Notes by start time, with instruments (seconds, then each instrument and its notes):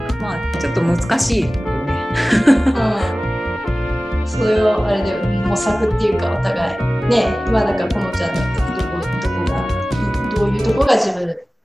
Already playing: tonewheel organ B3 E4, trumpet G#4
0.09 upright bass A#1, trumpet A#4, kick, closed hi-hat, high conga
0.20 low conga
0.32 high tom, low conga
0.43 upright bass D2, low conga
0.53 tonewheel organ F3 A#3 C4 D4, high tom, low conga
0.65 upright bass A#2, low conga
0.76 mid tom, low conga
0.87 upright bass A#1, high conga
0.98 kick, low conga
1.10 snare
1.20 upright bass A#1, mid tom, high conga
1.32 kick, high conga
1.41 upright bass A#1, tonewheel organ F3 A3 C4 D4, floor tom, low conga
1.54 kick, low conga
1.63 upright bass A#1, tonewheel organ F3 A3 C4 D4, string section C4 D4, trumpet A4
1.86 upright bass F2, tonewheel organ F3 A3 C4 D4, trumpet A4
1.99 muted upright bass stroke
2.10 upright bass A#1
2.29 upright bass A#1, trumpet F4
2.44 muted upright bass stroke
2.56 upright bass D2
2.73 trumpet G4
2.78 upright bass A#1
2.96 tonewheel organ F3 A#3 D4, trumpet A4
3.00 upright bass F2, tonewheel organ C4
3.18 trumpet A#4
3.23 upright bass A#1
3.45 upright bass F2
3.56 muted upright bass stroke
3.65 upright bass A#1, tonewheel organ F3 A3 C4 D4, trumpet F4
3.89 upright bass A#1
4.01 muted upright bass stroke
4.12 upright bass D2
4.32 upright bass A#1, tonewheel organ F3 A3 C4 D4 F5
4.55 upright bass F2, tonewheel organ F3 A3 C4 F4 G5
4.77 upright bass A#1, tonewheel organ F3 A3 C4 F4
4.99 upright bass F2, tonewheel organ F3 A3 C4 F4
5.11 muted upright bass stroke
5.23 upright bass A#1
5.44 upright bass A#1, trumpet F4
5.57 muted upright bass stroke
5.68 upright bass D2
5.89 upright bass A#1, trumpet A4
6.11 upright bass F2, tonewheel organ F3 A3 C4 F4, trumpet A#4
6.32 upright bass B1, string section C#4 D#4
6.57 upright bass F#2
6.70 muted upright bass stroke
6.78 upright bass B1, tonewheel organ F#3 A#3 C#4 D#4
7.01 upright bass B1, trumpet G#4
7.14 muted upright bass stroke
7.24 upright bass D#2, trumpet F#4
7.45 upright bass B1, tonewheel organ F#3 A#3 C#4 D#4
7.67 upright bass F#2, tonewheel organ F#3 A#3 C#4 F#4
7.89 upright bass B1, tonewheel organ F#3 A#3 C#4 F4, trumpet A#4, kick, closed hi-hat, high conga, low conga
8.01 low conga
8.11 upright bass F#2, tonewheel organ F#3 A#3 C#4 F5, trumpet A#4, closed hi-hat, low conga
8.24 muted upright bass stroke, low conga
8.34 upright bass B1, snare, closed hi-hat, low conga
8.46 low conga
8.56 upright bass B1, trumpet F#4, kick, closed hi-hat, low conga
8.68 muted upright bass stroke, high conga
8.79 upright bass D#2, kick, closed hi-hat, low conga
9.03 upright bass B1, trumpet A#4, closed hi-hat
9.13 low conga
9.23 upright bass F#2, tonewheel organ F#3 A#3 C#4 F4, trumpet B4, kick, closed hi-hat
9.46 upright bass B1, trumpet C#5, kick, closed hi-hat, high conga, low conga
9.58 low conga
9.69 upright bass F#2, kick, closed hi-hat, low conga
9.80 muted upright bass stroke, low conga
9.90 upright bass B1, tonewheel organ A#2 F#3 C#4 D#4, trumpet B4, snare, closed hi-hat, low conga
10.03 low conga
10.14 upright bass B1, kick, closed hi-hat, low conga
10.24 muted upright bass stroke, high conga
10.35 upright bass C2, string section C3 G3 B3 D4 E4, kick, snare, closed hi-hat, low conga
10.58 upright bass C2, tonewheel organ G3 B3 D4 E4, closed hi-hat
10.69 low conga
10.80 upright bass G2, tonewheel organ G3 B3 D4 F#4, kick, closed hi-hat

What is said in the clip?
まあ、ちょっと難しいよね。うん。それをあれだよね、模索っていうか、お互い。ね、まあだからこのちゃんだったらどこどこがいいどういうとこが自分